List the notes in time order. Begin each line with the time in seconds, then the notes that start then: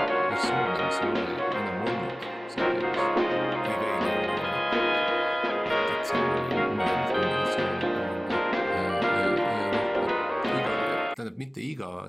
0.07 D#2 D#3 F#3 A#3 C#4 F4 F#4 C#5, kick, ride
0.11 F4
0.30 C#4 F#4 A#4 F5, muted upright bass stroke
0.43 F2 D#3 F#3 C#4 F4 A#4 F#5, kick, snare, hi-hat pedal, ride
0.66 C#4 F#4 A#4 D#5
0.78 F#2 D#3 F#3 C#4 F#4 A#4 D#5, kick, ride
0.83 F4
1.02 F#3 A#3 C#4 D#4 F4, ride
1.14 D#2 D#3 F#3 C#4 F4, kick, snare, hi-hat pedal, ride
1.38 A#3 F4 F#4 C#5, muted upright bass stroke, ride
1.50 G#1 G#2 F#3 A#3 C4 D#4 F4 F#4 C5, kick, ride
1.86 C2 G#2 F#3 C4 F4, kick, snare, hi-hat pedal, ride
2.09 ride
2.21 A#1 G#2 F#3 C4, kick, ride
2.25 F4
2.57 G#1 G#2 F#3 A#3 C4 D#4 F4 A#4, kick, snare, hi-hat pedal, ride
2.80 A#3 D#4 F#4 C5, ride
2.93 C#2 C#3 F3 G#3 C4 D#4 F4 C#5, kick, ride
2.97 D#4
3.15 G#3 C4 D#4 F4 G#4 D#5, snare, ride
3.27 C2 C#3 F3 C4 D#4, hi-hat pedal
3.52 D#4 F4 C5, ride
3.56 G#3
3.64 G#1 C#3 F3 C4 D#4 F4 C#5, kick, ride
3.68 G#3
4.00 G#2 C#3 F3 C4 D#4, kick, snare, hi-hat pedal, ride
4.05 C4 F4 G#4 D#5
4.23 G#4, ride
4.28 C4 F4 D#5
4.35 C#2 C#3 B3 F4 A#4, kick, ride
4.43 F4 B4 D#5 G#5
4.71 D#2 C#3 G#3 A#3 B3 D#4 F4 A#4, kick, snare, hi-hat pedal, ride
4.94 ride
5.06 F2 C#3 B3 F4 A#4, kick, ride
5.43 G#2 C#3 B3 F4 A#4, snare, hi-hat pedal
5.49 F3 B3 D#4 G#4
5.66 kick, crash
5.70 G#3 C#4 D#4 A#4
5.78 F#2 F#3 A#3 D#4 G#4
6.08 A#3 D#4 G#4 C#5
6.14 F2 F#3 G#3 A#3 C#4 D#4 F#4 G#4, kick, snare, hi-hat pedal, ride
6.37 muted upright bass stroke, ride
6.50 D#2 F#3 G#3 A#3 C#4 D#4 F#4 G#4, kick, ride
6.55 C#4 F#4 A#4 F5
6.78 D#4 A#4 C#5 F#5
6.86 C#2 F#3 A#3 D#4 G#4, kick, snare, hi-hat pedal, ride
7.09 F3 G#3 C4 D#4 G4, ride
7.13 D#4 G#4 C5 G5
7.22 F2 F3 G#3 D#4, kick, ride
7.27 G4
7.45 snare
7.58 D#2 F3 G#3 D#4 G4, kick, snare, hi-hat pedal, ride
7.69 C2
7.81 G#1 F3 G#3 A#3 D4 F4, ride
7.94 A#1 A#2 F3 G#3, kick
7.98 D4
8.29 D2 A#2 F3 G#3 D4 F4 A#4, kick, snare, hi-hat pedal, ride
8.52 A#3 F4 G4 C5, snare, ride
8.65 D#2 D#3 G3 D4
8.69 F4
8.89 A#3 F4 G4 D5
9.01 F2 D#3 G3 D4 F4 G4 A#4 F5, kick, snare, hi-hat pedal, ride
9.23 D#3 G3 A#3 D4 F4, ride
9.36 D2 D#3 G3 D4 F4 A#4, kick, ride
9.72 D#2 D#3 G3 D4 F4, kick, snare, hi-hat pedal, ride
9.95 F3 G#3 B3 D#4 G4, ride
10.07 F2 F3 G#3 B3 D#4 F4 B4, kick, ride
10.11 G#4
10.29 A#3 D#4 G4 C#5
10.43 G#2 F3 B3 D#4 F4 G#4 D#5, kick, snare, hi-hat pedal, ride
10.66 D#4 A4 C#5 F5, kick, crash
10.79 F2 F3 C#4 D#4 A4